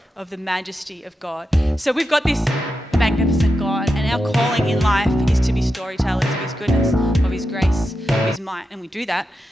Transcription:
1.53 slap bass D2, kick, closed hi-hat
2.00 closed hi-hat
2.25 slap bass A1
2.47 snare, closed hi-hat
2.93 slap bass A1, fm electric piano D3 F#3 A3 C#4 E4, kick, closed hi-hat
3.17 slap bass D2, fm electric piano E3 G#3 B3 C#4 E4
3.40 kick, closed hi-hat
3.87 slap bass C#2, closed hi-hat
4.12 slap bass G#2
4.34 snare, closed hi-hat
4.58 slap bass G#2, fm electric piano D3 G#3 B3 C#4 F#4
4.81 kick, closed hi-hat
5.04 slap bass B1, fm electric piano D3 G#3 B3 C#4 F#4
5.28 kick, closed hi-hat
5.75 closed hi-hat
5.99 slap bass B1
6.22 snare, closed hi-hat
6.67 slap bass A2, fm electric piano E3 A3 B3 C#4 F#4, kick, closed hi-hat
6.91 slap bass A1, fm electric piano E3 A3 B3 C#4 A4
7.15 kick, closed hi-hat
7.62 slap bass A1, kick, closed hi-hat
8.09 slap bass A2, snare, closed hi-hat

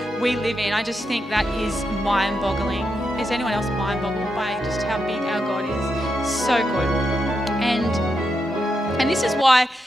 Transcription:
Already playing: harp G#2 D#3 B3 D#4 D#5 G#5, bassoon D#3, french horn section B3 D#4, cello section F#4, oboe G#4, violin section B4 G#5, clarinet B4, flute D#6
0.00 harp B4
0.08 harp G#4
0.16 harp D#4
0.26 double bass section G#1, harp G#2, cello section G#4
0.35 harp D#3
0.44 harp B3
0.53 harp D#4
0.61 viola section B3 D#4, cello section G#4, harp G#4
0.71 harp B4
0.80 french horn section D#4, cello section D#4, harp D#5, flute D#6, violin section D#6
0.90 harp G#5
0.98 viola section B3 D#4, french horn section C#4, cello section C#4 F#4, flute C#6, violin section C#6
1.09 harp B4
1.18 harp G#4
1.27 harp D#4
1.34 tuba C#2, double bass section C#2, harp C#3, bassoon G#3, french horn section E4, cello section E4, clarinet E4, oboe C#5, violin section E6, flute E6, concert bass drum, crash
1.45 harp G#3
1.54 harp C#4
1.63 harp E4
1.72 viola section C#4 E4, cello section C#4, french horn section C#4, violin section G#4 C#5 C#6, harp G#4, flute C#6
1.82 harp C#5
1.92 harp E5
2.01 harp G#5
2.08 cello section B3, french horn section B3, viola section C#4 E4, violin section G#4 C#5 B5, harp C#5, flute B5
2.19 harp E4
2.27 harp C#4
2.36 harp G#3
2.44 double bass section C#2, tuba C#2, harp C#3, cello section C#4, french horn section C#4, violin section C#6, flute C#6
2.53 harp C#4
2.61 harp G#3, cello section B3, french horn section B3, violin section B5, flute B5
2.71 harp E4
2.79 cello section A3, french horn section A3, viola section C#4 E4, violin section G#4 C#5 A5, harp G#4, oboe E5, flute A5
2.90 harp C#5
2.98 french horn section B3, cello section B3, harp E5, violin section B5, flute B5
3.16 cello section A3, french horn section A3, viola section C#4 E4, violin section G#4 C#5 A5, harp C#5, flute A5
3.26 harp E4
3.35 harp C#4
3.44 harp G#3
3.51 tuba C2, double bass section C2, harp C3, bassoon G#3, french horn section G#3, cello section G#3, clarinet F#4, oboe D#5, violin section G#5, flute G#5
3.60 harp C4
3.70 harp D#4
3.78 harp F#4
3.87 french horn section F#3, cello section F#3, viola section G#3 F#4, violin section G#4 D#5 F#5, harp G#4, flute F#5
3.97 harp D#5
4.16 harp G#5
4.24 cello section G#3, french horn section G#3, viola section G#3 F#4, violin section G#4 D#5 G#5, oboe C5, harp D#5, flute G#5
4.34 harp F#4
4.43 harp D#4
4.52 harp C4
4.59 tuba C2, double bass section C2, harp C3, cello section D#3, french horn section D#3, oboe C5, violin section D#5, flute D#5
4.69 harp D#4
4.77 harp C4
4.86 harp F#4
4.95 cello section F#3, french horn section F#3, viola section G#3 F#4, violin section G#4 D#5 F#5, harp G#4, oboe D#5, flute F#5
5.05 harp D#5
5.13 cello section C#4, french horn section C#4, violin section C#6, flute C#6
5.23 harp G#5
5.32 viola section G#3 F#4, cello section C4, french horn section C4, violin section G#4 D#5 C6, harp D#5, oboe D#5, flute C6
5.42 harp F#4
5.50 harp D#4
5.60 harp C4
5.66 tuba C#2, double bass section C#2, harp C#3, bassoon G#3, french horn section E4, cello section E4, clarinet E4, oboe C#5, violin section E6, flute E6
5.77 harp G#3
5.86 harp C#4
5.94 harp E4
6.02 viola section G#3 E4, french horn section C#4, cello section C#4, violin section G#4 C#5 C#6, harp G#4, oboe E5, flute C#6
6.13 harp C#5
6.22 harp E5
6.32 harp G#5
6.39 viola section G#3 E4, cello section B3, french horn section B3, violin section G#4 C#5 B5, harp C#5, oboe F#5, flute B5
6.49 harp E4
6.58 harp C#4
6.66 harp G#3
6.74 double bass section C#2, tuba C#2, harp C#3, cello section C#4, french horn section C#4, flute C#6, violin section C#6
6.83 harp C#4
6.91 harp G#3
7.01 harp E4
7.10 viola section G#3 E4, harp G#4, violin section G#4 C#5
7.28 french horn section A3, cello section A3, harp E5, flute A5, violin section A5
7.37 harp G#5
7.46 cello section G#3, viola section G#3 E4, french horn section G#3, violin section G#4 C#5 G#5, harp C#5, oboe E5, flute G#5
7.56 harp E4
7.65 harp C#4
7.73 harp G#3
7.81 tuba E1, double bass section E2, harp E3, cello section F#3, french horn section F#3, bassoon G#3, clarinet C#4, oboe C#5, flute F#5, violin section F#5
7.90 harp C#4
7.99 harp E4
8.08 harp G#4
8.16 french horn section E3, cello section E3, viola section G#3 E4, violin section G#4 C#5 E5, harp C#5, flute E5
8.27 harp E5
8.36 harp G#5
8.44 harp C#6
8.53 viola section G#3 E4, cello section G#3, french horn section G#3, violin section G#4 C#5 G#5, harp E5, oboe E5, flute G#5
8.63 harp G#4
8.71 harp E4
8.81 harp C#4
8.88 tuba E1, double bass section E2, french horn section C#3, cello section C#3, harp E3, flute C#5, violin section C#5
8.97 harp E4
9.06 harp C#4
9.15 harp G#4
9.23 french horn section E3, cello section E3, viola section G#3 E4, violin section G#4 C#5 E5, harp C#5, flute E5, oboe G#5
9.34 harp E5

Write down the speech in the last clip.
we live in? I just think that is mind boggling. Is anyone else mind boggled by just how big our God is? So good. And And this is why